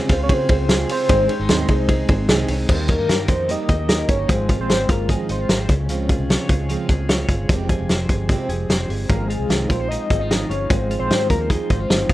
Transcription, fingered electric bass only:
0.09 0.26 C#2 loud
0.29 0.46 C#3 loud
0.50 0.83 C#2 loud
1.09 1.26 G#1 loud
1.40 1.48 G#1 loud
1.50 1.66 D#2 loud
1.69 2.03 C2 medium
2.09 2.26 G#1 loud
2.29 2.46 C2 medium
2.49 2.66 C2 medium
2.69 2.95 D#2 loud
2.99 3.07 G2 medium
3.09 3.26 G2 medium
3.29 3.54 F2 medium
3.69 4.03 D#2 medium
4.09 4.26 G1 medium
4.30 4.55 G#1 loud
4.59 4.68 A#1 medium
4.70 4.87 G#1 medium
4.89 5.15 G1 medium
5.29 5.46 G#1 medium
5.49 5.66 G#1 medium
5.69 6.12 C#2 loud
6.19 6.36 C2 medium
6.50 6.75 C#2 medium
6.89 7.23 C#2 loud
7.29 7.46 G1 medium
7.49 7.75 F1 loud
7.80 7.88 F1 medium
7.90 8.07 F1 medium
8.10 8.35 G1 medium
8.49 8.66 F1 medium
8.69 8.86 F1 medium
8.89 9.06 G1 medium
9.10 9.35 G#1 loud
9.39 9.48 C2 medium
9.49 9.66 C2 medium
9.70 9.96 A#1 medium
10.11 10.44 G#1 medium
10.50 10.67 G1 medium
10.70 10.96 G#1 loud
11.00 11.08 A#1 medium
11.10 11.27 G#2 medium
11.30 11.56 D#2 medium
11.70 11.87 G#1 loud
11.90 12.07 G1 medium
12.10 12.14 G#1 medium

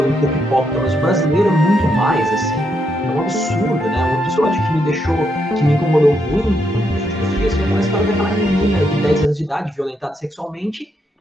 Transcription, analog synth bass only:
0.09 0.24 D#3 loud
0.25 0.36 D#2 medium
0.40 0.55 A#2 medium
0.56 0.67 C3 medium
0.71 0.82 C2 medium
0.86 1.01 G2 medium
1.02 1.13 C3 medium
1.18 1.32 D#3 loud
1.33 1.44 A2 medium
1.48 1.63 D#3 medium
1.64 1.75 F3 medium
1.79 1.91 F2 medium
1.95 2.10 C3 medium
2.10 2.22 F3 medium
2.26 2.41 A3 medium
2.41 2.53 A2 medium
2.57 2.72 D#3 medium
2.72 2.83 F3 medium
2.88 2.99 F2 medium
3.03 3.18 C3 medium
3.19 3.30 F3 medium
3.34 3.49 A3 loud
3.50 3.61 A2 medium
3.65 3.80 D#3 medium
3.81 3.92 F3 medium
3.96 4.07 F2 medium
4.12 4.26 C3 medium
4.27 4.38 F3 medium
4.42 4.57 A3 loud
4.58 4.69 A2 medium
4.73 4.88 D#3 medium
4.89 5.00 F3 medium
5.04 5.15 F2 medium
5.20 5.34 C3 medium
5.35 5.46 F3 medium
5.51 5.65 A3 loud
5.66 5.77 A2 medium
5.81 5.96 D#3 medium
5.97 6.08 F3 medium
6.12 6.24 F2 medium
6.28 6.39 G1 medium
6.43 6.58 D2 medium
6.59 6.70 G2 medium
6.74 6.89 A#2 loud
6.90 6.97 F2 medium
7.05 7.20 F2 medium
7.21 7.32 G2 medium
7.36 7.47 G1 medium
7.52 7.66 D2 medium
7.67 7.78 G2 medium
7.83 7.97 A#2 loud
7.98 8.05 F2 medium
8.14 8.28 F2 medium
8.29 8.40 G2 medium
8.45 8.56 G1 medium
8.60 8.75 D2 medium
8.76 8.87 G2 medium
8.91 9.06 A#2 loud
9.06 9.13 F2 medium
9.22 9.25 F2 medium

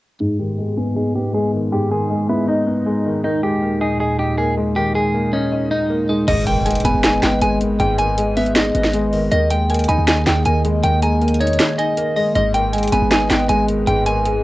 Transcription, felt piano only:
0.20 1.15 G#2 medium
0.39 1.34 D#3 medium
0.58 1.33 G#3 medium
0.77 1.14 B3 medium
0.96 1.91 D#4 medium
1.15 2.10 B3 medium
1.34 2.09 G#3 medium
1.53 1.90 D#3 medium
1.72 2.67 G#2 medium
1.91 2.86 D#3 medium
2.10 2.85 G#3 medium
2.29 2.66 B3 medium
2.48 3.24 D#4 medium
2.67 3.24 B3 medium
2.86 3.24 G#3 medium
3.05 3.23 D#3 medium
3.24 4.19 D#3 medium
3.43 4.38 G#3 medium
3.62 4.36 A#3 medium
3.81 4.18 D#4 medium
4.00 4.95 D#5 medium
4.19 5.14 D#4 medium
4.38 5.12 A#3 medium
4.57 4.93 G#3 medium
4.76 5.71 D#3 medium
4.95 5.90 G#3 medium
5.14 5.88 A#3 medium
5.33 5.70 D#4 medium
5.52 6.28 D#5 medium
5.71 6.28 D#4 medium
5.90 6.28 A#3 loud
6.09 6.28 G#3 medium
6.28 7.23 G#2 medium
6.47 7.42 D#3 medium
6.66 7.40 G#3 medium
6.85 7.21 B3 medium
7.04 7.99 D#4 medium
7.23 8.18 B3 medium
7.42 8.16 G#3 loud
7.61 7.97 D#3 medium
7.80 8.75 G#2 loud
7.99 8.94 D#3 medium
8.18 8.92 G#3 medium
8.37 8.73 B3 loud
8.56 9.32 D#4 medium
8.75 9.32 B3 medium
8.94 9.32 G#3 medium
9.13 9.30 D#3 medium
9.32 10.27 D#3 loud
9.51 10.46 G#3 medium
9.70 10.44 A#3 medium
9.89 10.25 D#4 loud
10.08 11.03 D#5 medium
10.27 11.22 D#4 medium
10.46 11.20 A#3 loud
10.65 11.01 G#3 medium
10.83 11.78 D#3 loud
11.02 11.97 G#3 medium
11.21 11.96 A#3 medium
11.40 11.77 D#4 loud
11.59 12.35 D#5 medium
11.79 12.35 D#4 medium
11.97 12.35 A#3 loud
12.17 12.36 G#3 medium
12.35 13.30 G#2 medium
12.54 13.49 D#3 medium
12.74 13.48 G#3 medium
12.93 13.29 B3 medium
13.12 14.06 D#4 medium
13.30 14.25 B3 medium
13.49 14.24 G#3 loud
13.68 14.05 D#3 medium
13.87 14.44 G#2 medium
14.06 14.44 D#3 medium
14.25 14.44 G#3 medium

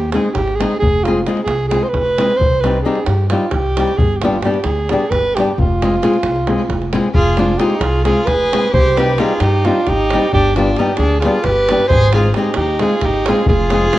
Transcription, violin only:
7.15 7.40 F4 loud
7.39 7.61 D4 medium
7.60 7.83 D#4 medium
7.81 8.05 F4 medium
8.06 8.29 F4 medium
8.28 8.73 G#4 medium
8.74 8.96 G4 loud
8.96 9.20 G4 medium
9.18 9.42 F4 medium
9.40 9.67 D#4 medium
9.66 9.90 D4 medium
9.88 10.34 D#4 medium
10.34 10.55 D4 loud
10.56 10.80 D4 medium
10.78 10.98 D#4 medium
10.98 11.21 D4 medium
11.22 11.46 F4 medium
11.44 11.90 G4 medium
11.90 12.12 G#4 medium
12.14 12.34 F4 medium
12.36 12.55 D#4 medium
12.58 12.84 D#4 medium
12.83 13.06 F4 medium
13.05 13.29 D#4 medium
13.28 13.49 F4 medium
13.50 13.98 F4 medium

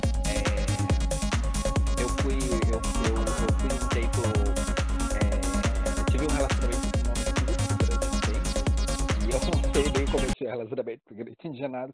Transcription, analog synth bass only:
0.14 0.21 G#1 medium
0.25 0.31 G#1 loud
0.36 0.42 G#1 medium
0.57 0.64 G#1 medium
0.68 0.74 G#2 loud
0.79 0.85 G#2 medium
1.00 1.07 G#1 medium
1.11 1.18 G#1 loud
1.22 1.28 G#1 medium
1.44 1.50 G#1 medium
1.54 1.61 G#1 loud
1.65 1.72 F#1 medium
1.87 1.93 G#1 medium
1.98 2.04 G#1 loud
2.08 2.15 G#1 medium
2.30 2.36 G#1 medium
2.41 2.47 G#1 loud
2.51 2.58 G#1 medium
2.73 2.80 A#1 medium
2.84 2.90 F#1 loud
2.95 3.01 F#1 loud
3.16 3.23 G#1 medium
3.27 3.33 G#1 loud
3.38 3.44 G#1 medium
3.59 3.66 G#1 medium
3.70 3.77 G#1 loud
3.81 3.87 G#1 medium
4.03 4.09 G#1 medium
4.13 4.20 G#2 loud
4.24 4.31 G#2 medium
4.46 4.52 G#1 medium
4.57 4.63 G#1 loud
4.67 4.74 G#1 loud
4.89 4.95 G#1 medium
5.00 5.06 G#1 loud
5.10 5.17 F#1 medium
5.32 5.39 G#1 medium
5.43 5.49 G#1 loud
5.54 5.60 G#1 medium
5.75 5.82 G#1 medium
5.86 5.92 G#1 loud
5.97 6.03 G#1 medium
6.18 6.25 A#1 medium
6.29 6.36 A#1 loud
6.40 6.46 A#1 loud
6.62 6.68 G#1 medium
6.72 6.79 G#1 loud
6.83 6.90 G#1 medium
7.05 7.11 G#1 medium
7.16 7.22 G#1 loud
7.26 7.33 G#1 medium
7.48 7.54 G#1 medium
7.59 7.65 G#2 loud
7.69 7.76 G#2 medium
7.91 7.98 G#1 medium
8.02 8.08 G#1 loud
8.13 8.19 G#1 loud
8.34 8.41 G#1 medium
8.45 8.52 G#1 loud
8.56 8.62 F#1 medium
8.77 8.84 G#1 medium
8.88 8.95 G#1 loud
8.99 9.05 G#1 medium
9.21 9.27 G#1 medium
9.31 9.38 G#1 loud
9.42 9.49 G#1 medium
9.64 9.70 F#1 medium
9.74 9.81 A#1 loud
9.85 9.92 A#1 loud
10.07 10.13 D#1 medium
10.18 10.24 D#1 loud
10.28 10.33 D#1 medium

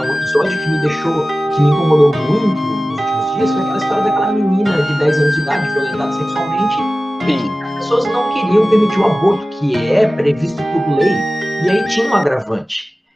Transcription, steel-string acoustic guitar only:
0.00 0.43 D#3 medium
0.00 0.43 A#3 medium
0.00 0.45 D#4 medium
0.00 0.46 G4 medium
0.44 0.87 D#3 medium
0.44 0.87 A#3 medium
0.44 0.86 D#4 medium
0.44 0.86 G4 medium
0.87 1.72 D#3 medium
0.87 1.72 A#3 medium
0.87 1.73 D#4 medium
0.87 1.71 G4 medium
1.72 2.14 A#3 soft
1.72 2.13 D#4 medium
1.72 2.14 G4 medium
2.14 2.98 C3 medium
2.14 2.96 D#3 medium
2.14 2.97 C4 medium
2.14 2.98 D#4 medium
2.14 2.98 G4 medium
2.97 3.38 D#3 medium
2.97 3.38 C4 medium
2.97 3.38 D#4 medium
2.97 3.38 G4 medium
3.39 4.25 C3 medium
3.39 4.24 D#3 medium
3.39 4.24 C4 medium
3.39 4.24 D#4 medium
3.39 4.23 G4 medium
4.24 4.65 C4 soft
4.24 4.66 D#4 soft
4.24 4.66 G4 medium
4.65 5.51 C3 medium
4.65 5.49 D#3 medium
4.65 5.50 G#3 medium
4.65 5.50 C4 medium
4.65 5.52 G#4 medium
5.50 5.92 D#3 medium
5.50 5.92 G#3 medium
5.50 5.92 C4 medium
5.50 5.91 G#4 medium
5.92 6.78 C3 medium
5.92 6.78 D#3 medium
5.92 6.78 G#3 medium
5.92 6.78 C4 medium
5.92 6.76 G#4 medium
6.78 7.19 G#3 soft
6.78 7.21 C4 medium
6.78 7.20 G#4 medium
7.20 8.05 C#3 medium
7.20 8.03 F3 medium
7.20 8.04 G#3 medium
7.20 8.05 C#4 medium
7.20 8.05 G#4 medium
8.04 8.47 F3 medium
8.04 8.47 G#3 medium
8.04 8.47 C#4 medium
8.04 8.46 G#4 medium
8.47 9.32 C#3 medium
8.47 9.32 F3 medium
8.47 9.32 G#3 medium
8.47 9.31 C#4 medium
8.47 9.29 G#4 medium
9.31 9.73 G#3 soft
9.31 9.74 C#4 medium
9.31 9.73 G#4 medium
9.74 10.56 D#3 medium
9.74 10.56 A#3 loud
9.74 10.58 D#4 loud
9.74 10.58 G4 loud
10.57 10.99 D#3 medium
10.57 10.99 A#3 medium
10.57 10.99 D#4 medium
10.57 10.98 G4 medium
10.99 11.85 D#3 medium
10.99 11.85 A#3 medium
10.99 11.84 D#4 medium
10.99 11.82 G4 medium
11.83 12.24 A#3 medium
11.83 12.24 D#4 medium
11.83 12.24 G4 medium

